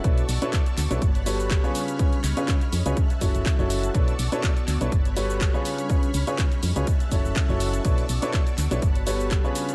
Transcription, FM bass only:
X:1
M:4/4
L:1/16
Q:"Swing 16ths" 1/4=123
K:Bm
V:1 name="FM bass" clef=bass
B,,, z B,,, z3 D,, B,,, G,,,4- G,,, z3 | z2 C,, z3 ^E,, C,, z2 F,,, F,,, z F,,,3 | B,,, z B,,, z3 D,, B,,, z8 | z2 C,, z3 ^E,, C,, z2 F,,, F,,, z F,,,3 |
B,,, z B,,, z3 D,, B,,, z8 |]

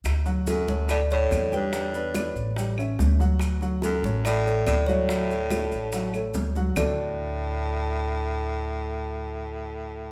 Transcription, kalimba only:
X:1
M:4/4
L:1/8
Q:1/4=143
K:D
V:1 name="Kalimba"
z2 A2 d c2 B- | B3 z4 z | z2 A2 d2 d c- | c6 z2 |
d8- | d8 |]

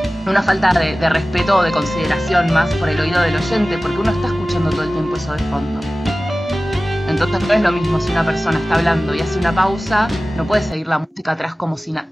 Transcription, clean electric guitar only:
X:1
M:4/4
L:1/8
Q:"Swing" 1/4=90
K:Ador
V:1 name="Clean electric guitar" clef=bass
[A,,E,] [A,,E,] [A,,F,] [A,,F,] [A,,G,] [A,,G,] [A,,F,] [A,,F,] | [G,,D,] [G,,D,] [G,,E,] [G,,E,] [G,,=F,] [G,,F,] [G,,E,] [G,,E,] | [D,A,] [D,A,] [D,B,] [D,B,] [G,,D,] [G,,=F,] [G,,E,] [G,,E,] | [A,,E,] [A,,E,] [A,,F,] [A,,F,] [A,,G,] [A,,G,] [A,,F,] [A,,F,] |]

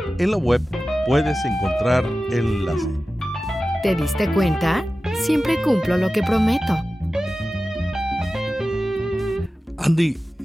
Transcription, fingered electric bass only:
X:1
M:4/4
L:1/8
Q:"Swing" 1/4=152
K:F
V:1 name="Fingered electric bass" clef=bass
F,,, A,,, _E,, A,,, C,, D,, C,, =B,,, | C,, F,, A,, B,, F,,, _E,, D,, B,,, | G,,, =B,,, F,,, B,,, D,, E,, D,, C,, | C,, F,, A,, B,, A,, B,, A,, F,, |
E,, E,, B,,, E,, G,, A,, G,, F,, | C,, F,, A,, B,, A,, B,, A,, F,, |]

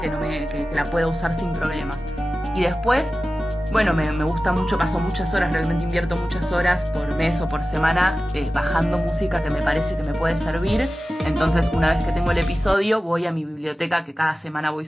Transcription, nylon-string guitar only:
X:1
M:4/4
L:1/16
Q:"Swing 16ths" 1/4=113
K:Abdor
V:1 name="Nylon-string guitar"
E G z2 =D G D z3 B G E G z2 | =D G D z3 B G E G z2 D G D z | z2 B G E G z2 =D G D z3 B G | E G z2 =D G D z3 B G E G z2 |
=D G D z3 B G E G z2 B D E z | E z2 E2 F B =d B2 E z E z2 E |]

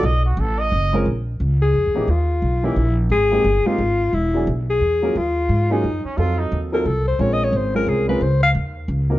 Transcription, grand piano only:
X:1
M:3/4
L:1/8
Q:"Swing" 1/4=176
K:Bbm
V:1 name="Grand piano"
z4 z [A,CD^EB] | z4 z [=E,B,D_E=G] | z3 [_F,B,DE=G] z2 | z [A,B,CE=G] z [A,B,CEG] z2 |
z [^F,=B,=D=E^G] z3 [F,_B,_D=FB] | z3 [G,B,DFA] z2 | [G,CEF=A]3 [G,CEFA] z2 | [A,CDFB]3 [A,CDFB]2 [A,CDFB] |
z4 z [B,CEGB] |]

